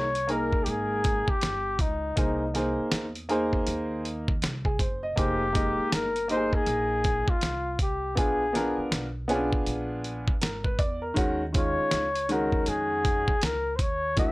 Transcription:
0.00 0.64 C2 medium
0.00 0.33 C#5 medium
0.15 closed hi-hat medium
0.27 1.29 A#3 medium
0.27 1.29 D#4 medium
0.27 1.30 G#4 medium
0.27 1.30 A#4 medium
0.27 0.65 A#4 medium
0.27 closed hi-hat medium
0.53 kick medium
0.64 1.25 G#1 medium
0.64 0.71 G4 medium
0.64 closed hi-hat medium
0.69 1.31 G#4 medium
1.04 kick loud
1.04 closed hi-hat medium
1.28 1.82 G4 medium
1.28 muted upright bass stroke soft
1.28 kick loud
1.41 1.78 G1 medium
1.41 snare loud
1.41 closed hi-hat medium
1.79 2.15 C#2 medium
1.79 2.55 D#4 medium
1.79 kick medium
1.79 closed hi-hat medium
2.16 2.75 C2 medium
2.16 2.42 A#3 medium
2.16 2.42 D#4 medium
2.16 2.43 G#4 medium
2.16 2.43 C5 medium
2.16 kick loud
2.16 closed hi-hat medium
2.54 3.05 A#3 medium
2.54 3.05 D#4 medium
2.54 3.05 G#4 medium
2.54 3.06 C5 medium
2.54 snare soft
2.54 closed hi-hat medium
2.78 muted upright bass stroke soft
2.92 3.64 E2 medium
2.92 snare loud
2.92 closed hi-hat medium
3.15 closed hi-hat medium
3.29 4.29 A#3 medium
3.29 4.30 D#4 medium
3.29 4.05 G#4 medium
3.29 4.06 C5 medium
3.29 closed hi-hat medium
3.53 kick medium
3.67 4.39 D#2 medium
3.67 closed hi-hat medium
4.05 closed hi-hat medium
4.28 kick medium
4.42 4.78 C2 medium
4.42 snare loud
4.42 closed hi-hat medium
4.65 4.79 G#4 medium
4.65 kick medium
4.79 5.15 F#1 medium
4.79 5.02 C5 medium
4.79 kick loud
4.79 closed hi-hat medium
5.03 5.39 D#5 medium
5.16 5.75 F1 medium
5.16 5.42 A#3 medium
5.16 5.42 D#4 medium
5.16 5.95 G4 loud
5.16 5.43 G#4 medium
5.16 5.43 C5 medium
5.16 kick loud
5.16 closed hi-hat medium
5.53 6.05 G#3 medium
5.53 6.04 A#3 medium
5.53 6.04 D#4 medium
5.53 6.05 D#5 medium
5.53 kick loud
5.53 closed hi-hat medium
5.78 muted upright bass stroke soft
5.92 6.64 G1 medium
5.92 6.30 A#4 medium
5.92 snare loud
5.92 closed hi-hat medium
6.16 closed hi-hat medium
6.28 7.29 A#3 medium
6.28 7.30 D#4 medium
6.28 6.38 G4 soft
6.28 6.56 C5 loud
6.28 7.30 D#5 medium
6.28 closed hi-hat medium
6.37 7.33 G#4 medium
6.53 7.31 G#4 loud
6.53 kick medium
6.66 7.25 A#1 loud
6.66 closed hi-hat medium
7.04 kick medium
7.04 closed hi-hat medium
7.28 7.81 F4 medium
7.28 kick loud
7.41 8.17 C2 medium
7.41 snare loud
7.41 closed hi-hat medium
7.79 8.16 G4 medium
7.79 kick medium
7.79 closed hi-hat medium
8.15 8.75 A#1 medium
8.15 8.41 B3 medium
8.15 8.42 D4 medium
8.15 8.42 F4 medium
8.15 8.43 G#4 medium
8.15 8.89 G#4 medium
8.15 kick loud
8.15 closed hi-hat medium
8.53 9.04 B3 medium
8.53 9.04 D4 medium
8.53 9.05 F4 medium
8.53 9.05 A#4 medium
8.53 snare soft
8.53 closed hi-hat medium
8.78 muted upright bass stroke soft
8.91 9.63 B1 medium
8.91 snare loud
8.91 closed hi-hat medium
9.28 10.29 B3 medium
9.28 9.37 C#4 medium
9.28 10.30 F4 medium
9.28 10.30 G#4 medium
9.28 closed hi-hat medium
9.35 10.33 D4 medium
9.53 kick medium
9.66 10.25 A#1 medium
9.66 closed hi-hat medium
10.04 closed hi-hat medium
10.28 muted upright bass stroke soft
10.28 kick loud
10.41 10.78 G#1 medium
10.41 10.64 A#4 medium
10.41 snare loud
10.41 closed hi-hat medium
10.64 10.78 B4 medium
10.64 kick medium
10.79 11.15 E2 medium
10.79 11.01 D5 medium
10.79 kick loud
10.79 closed hi-hat medium
11.02 11.38 A#4 medium
11.14 11.75 D#2 medium
11.14 11.41 D#3 medium
11.14 11.41 G#3 medium
11.14 11.42 C#4 medium
11.14 11.42 F#4 medium
11.14 kick loud
11.14 closed hi-hat medium
11.53 12.04 D#3 medium
11.53 12.04 G#3 medium
11.53 12.05 C#4 medium
11.53 12.05 F4 medium
11.53 kick loud
11.53 closed hi-hat medium
11.57 12.33 C#5 medium
11.78 muted upright bass stroke soft
11.91 12.64 C#2 medium
11.91 snare medium
11.91 closed hi-hat medium
12.16 closed hi-hat medium
12.29 13.29 D#3 medium
12.29 13.30 G#3 medium
12.29 13.30 C#4 medium
12.29 13.31 F#4 medium
12.29 12.70 A#4 medium
12.29 closed hi-hat medium
12.52 kick medium
12.66 13.25 F2 medium
12.66 13.46 G#4 medium
12.66 closed hi-hat medium
13.05 kick medium
13.05 closed hi-hat medium
13.28 muted upright bass stroke soft
13.28 kick medium
13.42 13.79 C#2 medium
13.42 13.77 A#4 loud
13.42 snare loud
13.42 closed hi-hat medium
13.76 14.15 D#2 loud
13.76 13.83 C5 medium
13.76 kick medium
13.76 closed hi-hat medium
13.81 14.18 C#5 medium
14.16 14.32 D2 loud
14.16 14.32 E3 medium
14.16 14.32 A3 medium
14.16 14.32 D4 medium
14.16 14.32 F#4 medium
14.16 14.32 E5 loud
14.16 kick loud
14.16 closed hi-hat medium

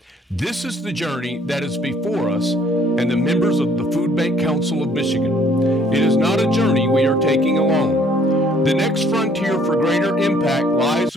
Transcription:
0.28 6.97 F3 medium
0.28 4.73 A#3 medium
0.28 4.73 D4 medium
0.28 4.73 A#4 medium
0.28 4.73 D5 medium
4.77 6.99 A2 medium
4.77 6.99 A3 medium
4.77 9.22 C4 medium
4.77 9.22 G4 medium
4.77 9.22 C5 medium
7.01 9.23 D#3 medium
7.01 9.23 G3 medium
9.26 11.09 F3 medium
9.26 11.09 A#3 medium
9.26 11.09 D4 medium
9.26 11.09 A#4 medium
9.26 11.09 D5 medium

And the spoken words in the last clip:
This is the journey that is before us and the members of the Food Bank Council of Michigan. It is not a journey we are taking alone. The next frontier for greater impact lies